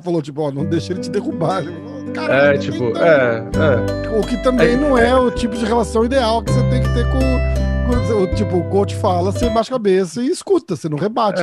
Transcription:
0.58 nylon-string guitar G2
0.96 nylon-string guitar B3
1.32 nylon-string guitar B3
1.50 nylon-string guitar D4
1.69 nylon-string guitar D3
2.06 nylon-string guitar B3
2.42 nylon-string guitar G2
2.80 nylon-string guitar D4
3.17 nylon-string guitar G4
3.52 upright bass G1, nylon-string guitar G2 D3 B3 D4, steel-string acoustic guitar B4
3.56 nylon-string guitar G4
3.88 steel-string acoustic guitar D5
4.22 steel-string acoustic guitar E5
4.59 steel-string acoustic guitar D5
4.65 nylon-string guitar B3 D4 G4
4.96 upright bass D2, steel-string acoustic guitar B4
5.36 upright bass D2, nylon-string guitar E4
5.55 nylon-string guitar G4
6.11 nylon-string guitar D4
6.47 upright bass C2, nylon-string guitar C3 E3 G3 C4 E4, steel-string acoustic guitar C5
6.85 steel-string acoustic guitar D5
7.20 steel-string acoustic guitar E5
7.56 nylon-string guitar G3 C4, steel-string acoustic guitar D5
7.60 nylon-string guitar E4
7.92 upright bass G2, steel-string acoustic guitar C5
8.32 upright bass G2, nylon-string guitar E4
8.63 steel-string acoustic guitar B4
9.06 nylon-string guitar C4
9.35 steel-string acoustic guitar D5
9.41 upright bass D2, nylon-string guitar D3 E4, steel-string acoustic guitar E5

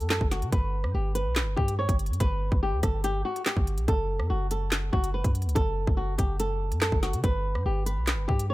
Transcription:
0.00 808-style bass F#2, closed hi-hat
0.10 nylon-string guitar A4, snare, clap, closed hi-hat
0.21 808-style bass F#1, kick
0.31 nylon-string guitar F#4, snare, closed hi-hat
0.42 808-style bass C#3, closed hi-hat
0.52 808-style bass G1, nylon-string guitar B4, kick, closed hi-hat
0.84 808-style bass G2, cross-stick
0.94 808-style bass G1, nylon-string guitar G4
1.15 nylon-string guitar B4, closed hi-hat
1.26 808-style bass B1
1.36 snare, clap, closed hi-hat
1.42 808-style bass G1
1.56 808-style bass G2, nylon-string guitar G4, kick
1.68 closed hi-hat
1.79 nylon-string guitar C#5
1.89 808-style bass G1, kick, closed hi-hat
1.99 closed hi-hat
2.06 808-style bass G2, closed hi-hat
2.13 closed hi-hat
2.20 808-style bass G1, nylon-string guitar B4, kick, closed hi-hat
2.52 808-style bass G1, kick
2.63 nylon-string guitar G4
2.73 808-style bass D2
2.83 808-style bass G1, nylon-string guitar A4, kick, cross-stick, closed hi-hat
3.04 nylon-string guitar G4, closed hi-hat
3.25 nylon-string guitar F#4
3.36 closed hi-hat
3.46 nylon-string guitar G4, snare, clap, closed hi-hat
3.57 808-style bass G1, kick
3.67 closed hi-hat
3.78 808-style bass B1, closed hi-hat
3.88 808-style bass F#1, nylon-string guitar A4, kick, closed hi-hat
4.20 808-style bass F#2, cross-stick
4.30 808-style bass F#1, nylon-string guitar F#4
4.51 nylon-string guitar A4, closed hi-hat
4.72 snare, clap, closed hi-hat
4.93 808-style bass F#1, nylon-string guitar F#4, kick
5.04 closed hi-hat
5.14 nylon-string guitar B4
5.24 808-style bass F#2, kick, closed hi-hat
5.35 closed hi-hat
5.42 808-style bass C#2, closed hi-hat
5.49 closed hi-hat
5.55 808-style bass F#1, nylon-string guitar A4, kick, closed hi-hat
5.87 808-style bass F#1, kick
5.97 nylon-string guitar F#4
6.18 808-style bass F#1, nylon-string guitar G4, kick, closed hi-hat
6.40 nylon-string guitar A4, closed hi-hat
6.71 808-style bass F#2, closed hi-hat
6.81 nylon-string guitar A4, snare, clap, closed hi-hat
6.92 808-style bass F#1, kick
7.03 nylon-string guitar F#4, snare, closed hi-hat
7.13 808-style bass C#3, closed hi-hat
7.24 808-style bass G1, nylon-string guitar B4, kick, closed hi-hat
7.55 808-style bass G2, cross-stick
7.66 808-style bass G1, nylon-string guitar G4
7.86 nylon-string guitar B4, closed hi-hat
7.97 808-style bass B1
8.07 snare, clap, closed hi-hat
8.13 808-style bass G1
8.28 808-style bass G2, nylon-string guitar G4, kick
8.39 closed hi-hat
8.50 nylon-string guitar C#5

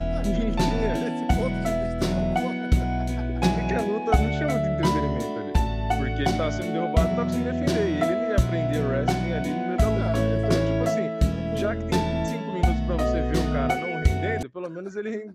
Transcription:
Already playing: upright bass E1, steel-string acoustic guitar E3 B3 C#4 E4, upright piano E5
0.24 steel-string acoustic guitar B3 C#4 E4, closed hi-hat
0.57 steel-string acoustic guitar A2 E3 B3 C#4 E4, upright piano A5, snare, closed hi-hat
0.94 steel-string acoustic guitar B3 C#4 E4, closed hi-hat
1.29 upright bass E1, steel-string acoustic guitar E2 B2 F#3 G#3 B3 E4, upright piano F#5, kick, closed hi-hat
1.65 steel-string acoustic guitar F#3 G#3 B3 E4, upright piano E5, closed hi-hat
2.01 steel-string acoustic guitar E2 B2 F#3 G#3 B3 E4, snare, closed hi-hat
2.36 steel-string acoustic guitar F#3 G#3 B3 E4, upright piano F#5, closed hi-hat
2.72 upright bass B1, steel-string acoustic guitar F#3 G#3 B3 E4, kick, closed hi-hat
3.07 steel-string acoustic guitar F#3 G#3 B3 E4, closed hi-hat
3.42 steel-string acoustic guitar E2 B2 F#3 G#3 B3 E4, upright piano G#5, snare, closed hi-hat
3.78 steel-string acoustic guitar F#3 G#3 B3 E4, closed hi-hat
4.12 upright bass D2, steel-string acoustic guitar D3 A3 D4 F#4, upright piano F#5, kick, closed hi-hat
4.48 steel-string acoustic guitar A3 D4 F#4, upright piano E5, closed hi-hat
4.83 steel-string acoustic guitar D3 A3 D4 F#4, upright piano B5, snare, closed hi-hat
5.19 steel-string acoustic guitar A3 D4 F#4, closed hi-hat
5.54 upright bass A1, steel-string acoustic guitar D3 A3 D4 F#4, upright piano A5, kick, closed hi-hat
5.90 steel-string acoustic guitar A3 D4 F#4, upright piano F#5, closed hi-hat
6.25 steel-string acoustic guitar D3 A3 D4 F#4, upright piano F#5, snare, closed hi-hat
6.61 steel-string acoustic guitar A3 D4 F#4, closed hi-hat
6.96 steel-string acoustic guitar E2 B2 F#3 G#3 B3 E4, upright bass E2, upright piano E5, kick, closed hi-hat
7.32 steel-string acoustic guitar F#3 G#3 B3 E4, closed hi-hat
7.67 steel-string acoustic guitar E2 B2 F#3 G#3 B3 E4, snare, closed hi-hat
8.01 steel-string acoustic guitar F#3 G#3 B3 E4, upright piano E5, closed hi-hat
8.37 upright bass B1, steel-string acoustic guitar F#3 G#3 B3 E4, kick, closed hi-hat
8.73 steel-string acoustic guitar F#3 G#3 B3 E4, closed hi-hat
9.08 steel-string acoustic guitar E2 B2 F#3 G#3 B3 E4, upright piano F#5, snare, closed hi-hat
9.44 steel-string acoustic guitar F#3 G#3 B3 E4, closed hi-hat
9.78 upright bass A1, steel-string acoustic guitar A2 E3 A3 C#4 E4, upright piano E5, kick, closed hi-hat
10.14 steel-string acoustic guitar A3 C#4 E4, upright piano C#5, closed hi-hat
10.43 upright piano E5
10.50 steel-string acoustic guitar A2 E3 A3 C#4 E4, upright piano C#5, snare, closed hi-hat
10.86 steel-string acoustic guitar A3 C#4 E4, upright piano E5, closed hi-hat
11.21 upright bass E1, steel-string acoustic guitar E3 A3 C#4 E4, kick, closed hi-hat
11.56 steel-string acoustic guitar A3 C#4 E4, closed hi-hat
11.92 steel-string acoustic guitar A2 E3 A3 C#4 E4, upright piano A5, snare, closed hi-hat
12.27 steel-string acoustic guitar A3 C#4 E4, closed hi-hat
12.63 upright bass B1, steel-string acoustic guitar B2 D#3 A3 B3 F#4, upright piano F#5, kick, closed hi-hat
12.99 steel-string acoustic guitar A3 B3 F#4, upright piano D#5, closed hi-hat
13.34 steel-string acoustic guitar B2 D#3 A3 B3 F#4, snare, closed hi-hat
13.69 steel-string acoustic guitar A3 B3 F#4, upright piano F#5, closed hi-hat
14.04 upright bass F#2, steel-string acoustic guitar D#3 A3 B3 F#4, kick, closed hi-hat
14.39 steel-string acoustic guitar F#4

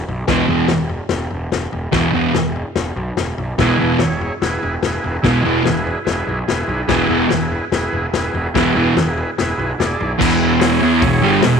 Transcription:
0.08 picked electric bass B1, floor tom
0.28 picked electric bass E1, distorted electric guitar E2 B2 E3, kick, snare, floor tom
0.49 picked electric bass E1, distorted electric guitar E2 B2 E3, floor tom
0.68 picked electric bass E1, snare, floor tom
0.89 floor tom
1.09 picked electric bass E1, snare, floor tom
1.30 picked electric bass E1, floor tom
1.51 picked electric bass E1, snare, floor tom
1.72 picked electric bass E1, floor tom
1.92 picked electric bass E1, distorted electric guitar E2 B2 E3, kick, snare, floor tom
2.13 picked electric bass E1, distorted electric guitar E2 B2 E3, floor tom
2.34 picked electric bass E1, snare, floor tom
2.56 floor tom
2.76 picked electric bass E1, snare, floor tom
2.96 picked electric bass B1, floor tom
3.17 picked electric bass E1, snare, floor tom
3.38 picked electric bass B1, floor tom
3.59 picked electric bass E1, distorted electric guitar E2 B2 E3, transistor combo organ E4 G#4 B4, kick, snare, floor tom
3.79 picked electric bass E1, distorted electric guitar E2 B2 E3, floor tom
3.99 picked electric bass E1, transistor combo organ E4 G#4 C#5, snare, floor tom
4.21 floor tom
4.41 picked electric bass E1, transistor combo organ E4 G#4 B4, snare, floor tom
4.62 picked electric bass E1, floor tom
4.83 picked electric bass E1, transistor combo organ E4 G#4 B4, snare, floor tom
5.03 picked electric bass E1, floor tom
5.22 picked electric bass E1, distorted electric guitar E2 B2 E3, transistor combo organ E4 G#4 B4, kick, snare, floor tom
5.44 picked electric bass E1, distorted electric guitar E2 B2 E3, floor tom
5.65 picked electric bass E1, transistor combo organ E4 G#4 B4, snare, floor tom
5.87 floor tom
6.05 picked electric bass E1, transistor combo organ E4 G#4 B4, snare, floor tom
6.27 picked electric bass B1, floor tom
6.47 picked electric bass E1, transistor combo organ E4 G#4 B4, snare, floor tom
6.68 picked electric bass B1, floor tom
6.87 picked electric bass E1, distorted electric guitar E2 B2 E3, transistor combo organ E4 G#4 B4, kick, snare, floor tom
7.09 picked electric bass E1, distorted electric guitar E2 B2 E3, floor tom
7.30 picked electric bass E1, transistor combo organ E4 G#4 B4, snare, floor tom
7.52 floor tom
7.71 picked electric bass E1, transistor combo organ E4 G#4 B4, snare, floor tom
7.92 picked electric bass E1, floor tom
8.13 picked electric bass E1, transistor combo organ E4 G#4 B4, snare, floor tom
8.33 picked electric bass E1, floor tom
8.54 picked electric bass E1, distorted electric guitar E2 B2 E3, transistor combo organ E4 G#4 B4, kick, snare, floor tom
8.74 picked electric bass E1, distorted electric guitar E2 B2 E3, floor tom
8.96 picked electric bass E1, transistor combo organ E4 G#4 B4, snare, floor tom
9.17 floor tom
9.38 picked electric bass E1, transistor combo organ E4 G#4 B4, snare, floor tom
9.58 picked electric bass B1, floor tom
9.78 picked electric bass E1, transistor combo organ E4 G#4 D5, snare, floor tom
10.00 picked electric bass B1, floor tom
10.18 picked electric bass E1, distorted electric guitar E2 B2 E3, transistor combo organ E4 G#4 B4, kick, crash
10.58 transistor combo organ E4 G#4 C#5, snare, open hi-hat
10.81 picked electric bass E2, distorted electric guitar E3 B3 E4
11.00 picked electric bass E1, distorted electric guitar E2 B2, transistor combo organ E4 G#4 C#5, kick, open hi-hat
11.22 picked electric bass G1, distorted electric guitar G2 D3 G3
11.42 picked electric bass E1, distorted electric guitar E2 B2, transistor combo organ E4 G#4 B4, snare, open hi-hat

